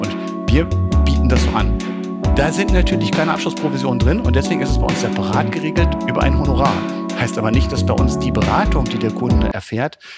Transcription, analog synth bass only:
0.48 F#2
0.71 F#2
0.92 D2
1.60 A1
2.24 A1
2.69 A1
2.92 A2
4.24 E2
4.69 A1
5.33 A2
5.77 D2
6.22 D2
6.45 D1
7.54 F#2
7.77 F#2
7.98 D2
8.65 A1
9.30 A1

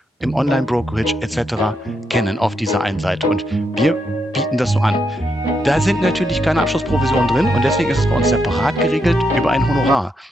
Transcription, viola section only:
0.50 D#4
1.05 D#4
1.60 E4
2.15 E4
2.69 D#4
3.24 D#4
3.80 D#4
4.36 D#4
4.93 B3
5.48 B3
6.04 A#3
6.59 A#3
7.14 C#4
7.68 C#4
8.23 B3
8.78 B3
9.33 C#4
9.88 C#4

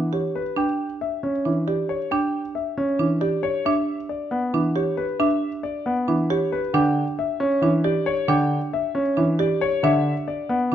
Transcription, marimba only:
Already playing: D4
0.13 G4
0.57 D4
1.45 D4
1.68 G4
2.12 D4
2.99 D4
3.21 G4
3.66 D4
4.54 D4
4.76 G4
5.20 D4
6.08 D4
6.30 G4
6.74 D4
7.63 D4
7.84 G4
8.28 D4
9.17 D4
9.39 G4
9.84 D4

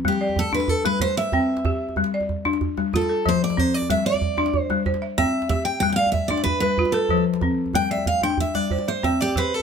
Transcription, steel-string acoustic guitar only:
0.08 G4
0.39 A4
0.54 B4
0.69 A4
0.85 B4
1.02 C5
1.17 E5
2.96 A4
3.29 C5
3.44 D5
3.59 C5
3.74 D5
3.90 E5
4.06 D5
4.61 C5
5.18 E5
5.49 E5
5.65 G5
5.80 G5
5.92 F5 G5
6.12 E5
6.28 D5
6.44 B4
6.60 B4
6.92 A4
7.75 G5
7.91 E5
8.07 F5
8.23 G5
8.40 E5
8.55 D5
8.88 C5
9.04 E5
9.21 G4 D5
9.37 B4 C5
9.54 A4

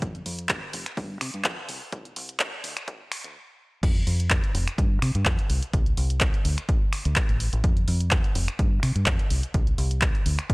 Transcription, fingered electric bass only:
0.02 F2
0.26 F2
0.73 F1
0.97 G2
1.21 C3
1.34 G2
1.45 F2
1.69 C2
1.92 C2
2.16 C2
2.64 D2
3.24 D2
3.83 F2
4.07 F2
4.54 F1
4.78 G2
5.02 C3
5.15 G2
5.26 F2
5.50 C2
5.73 C2
5.97 C2
6.45 D2
7.05 D2
7.29 A1
7.53 A1
7.64 F2
7.88 F2
8.35 F1
8.59 G2
8.83 C3
8.96 G2
9.07 F2
9.31 C2
9.54 C2
9.78 C2
10.26 D2

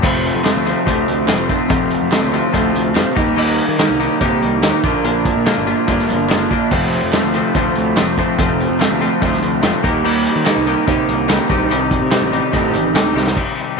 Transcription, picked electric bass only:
0.03 F1
0.35 F2
0.56 D2
0.87 D2
1.09 D2
1.29 F1
1.71 F1
2.02 F2
2.23 D2
2.54 D2
2.74 D2
2.95 F1
3.17 D#2
3.68 D#3
3.89 C2
4.21 C3
4.42 C2
4.63 D#2
4.84 A#1
5.36 A#2
5.58 G1
5.88 G2
6.10 G1
6.30 F#1
6.72 F1
7.03 F2
7.24 D2
7.55 D2
7.77 D2
7.97 F1
8.39 F1
8.69 F2
8.91 D2
9.22 D2
9.43 D2
9.63 F1
9.84 D#2
10.36 D#3
10.57 C2
10.88 C3
11.08 C2
11.30 C#2
11.50 C2
12.02 C3
12.22 A1
12.54 A2
12.73 A1
12.94 D2
13.15 C2

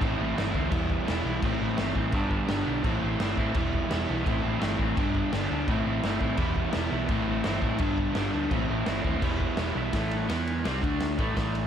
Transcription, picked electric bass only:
0.01 A1
0.19 A1
0.38 G1
0.54 D2
0.72 E1
1.08 E1
1.24 B1
1.43 A1
1.61 A1
1.78 G1
1.95 A1
2.13 G1
2.50 G1
2.67 B1
2.84 A1
3.02 A1
3.20 G1
3.37 A1
3.55 E1
3.91 E1
4.09 B1
4.26 A1
4.44 A1
4.62 G1
4.79 A1
4.97 G1
5.33 G1
5.50 D2
5.68 A1
5.86 A1
6.03 G1
6.21 A1
6.38 E1
6.74 E1
6.91 B1
7.09 A1
7.27 A1
7.44 G1
7.62 A1
7.80 G1
8.15 G1
8.33 D2
8.51 A1
8.69 A1
8.86 G1
9.04 D#2
9.22 E1
9.57 E1
9.75 B1
9.93 A1
10.29 E2
10.65 C2
10.83 D2
11.19 A1
11.37 A1

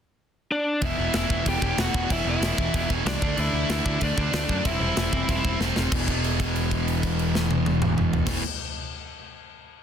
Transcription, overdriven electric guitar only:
0.81 E2 B2 E3
0.97 E2 B2 E3
1.14 E2 B2 E3
1.31 E2 B2 E3
1.47 E2 B2 E3
1.62 E2 B2 E3
1.79 E2 B2 E3
1.94 E2 B2 E3
2.10 E2 B2 E3
2.27 E2 B2 E3
2.43 E2 B2 E3
2.59 E2 B2 E3
2.74 E2 B2 E3
2.90 E2 B2 E3
3.05 E2 B2 E3
3.21 D3 A3 D4
3.37 D3 A3 D4
3.53 D3 A3 D4
3.69 D3 A3 D4
3.84 D3 A3 D4
3.99 D3 A3 D4
4.16 D3 A3 D4
4.31 D3 A3 D4
4.48 D3 A3 D4
4.64 C3 G3 C4
4.79 C3 G3 C4
4.97 C3 G3 C4
5.13 C3 G3 C4
5.28 C3 G3 C4
5.45 C3 G3 C4
5.60 C3 G3 C4
5.77 C3 G3 C4
5.92 E2 B2 E3
8.26 E2 B2 E3

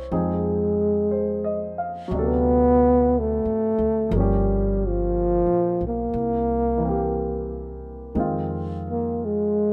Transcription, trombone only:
0.14 G#3
2.21 B3
3.19 A3
4.17 G3
4.87 F3
5.87 A#3
8.90 A#3
9.25 G#3

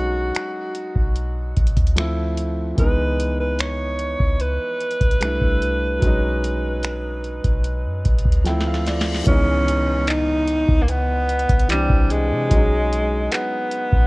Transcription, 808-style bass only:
Already playing: B1
0.96 B1
1.57 B1
1.77 D2
2.78 C#2
4.20 C#2
5.01 C2
5.42 C2
6.03 B1
7.44 B1
7.85 F#2
8.05 B1
8.25 D2
9.27 C#2
10.69 C#2
11.50 C2
11.90 C2
12.31 C3
12.51 B1
13.93 B1

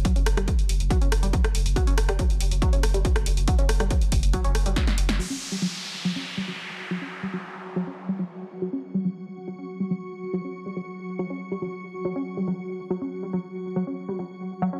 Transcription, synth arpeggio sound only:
0.05 F#3
0.16 C#4
0.37 G3
0.48 F#3
0.90 F#3
1.01 C#4
1.23 G3
1.33 F#3
1.76 F#3
1.87 C#4
2.08 G3
2.19 F#3
2.62 F#3
2.73 C#4
2.94 G3
3.05 F#3
3.48 F#3
3.58 C#4
3.80 G3
3.91 F#3
4.33 F#3
4.44 C#4
4.66 G3
4.76 F#3
5.19 F#3
5.30 C#4
5.52 G3
5.62 F#3
6.05 F#3
6.16 C#4
6.37 G3
6.48 F#3
6.91 F#3
7.01 C#4
7.23 G3
7.33 F#3
7.76 F#3
7.87 C#4
8.09 G3
8.19 F#3
8.62 F#3
8.73 C#4
8.94 G3
9.05 F#3
9.48 F#3
9.59 C#4
9.80 G3
9.91 F#3
10.33 F#3
10.45 C#4
10.66 G3
10.76 F#3
11.19 F#3
11.30 C#4
11.52 G3
11.62 F#3
12.05 F#3
12.16 C#4
12.37 G3
12.48 F#3
12.90 F#3
13.01 C#4
13.23 G3
13.33 F#3
13.76 F#3
13.87 C#4
14.09 G3
14.19 F#3
14.62 F#3
14.73 C#4

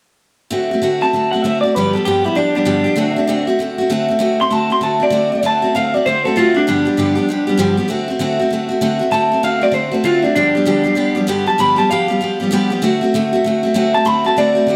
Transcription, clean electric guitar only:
1.02 A5
1.31 F#5
1.42 E5
1.61 D5
1.75 B4
1.94 A4
2.05 G4
2.25 E4
2.36 D4
2.56 D4
4.41 C6
4.52 A5
4.72 C6
4.83 A5
5.03 D5
5.46 A5
5.76 F5
5.94 D5
6.06 C5
6.25 A4
6.37 F4
6.57 D4
6.69 D4
9.12 A5
9.44 F5
9.63 D5
9.74 C5
9.94 A4
10.05 F4
10.23 D4
10.35 D4
11.48 A5
11.60 B5
11.78 A5
11.90 F5
13.94 A5
14.06 B5
14.26 A5
14.38 D5

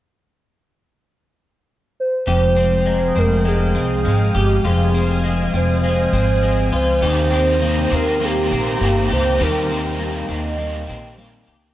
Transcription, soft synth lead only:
2.00 C5
3.18 A#4
3.47 G#4
4.37 G4
4.67 G#4
5.56 C5
6.75 C5
7.95 A#4
8.25 G4
9.13 C5
9.42 A#4
10.31 D#5

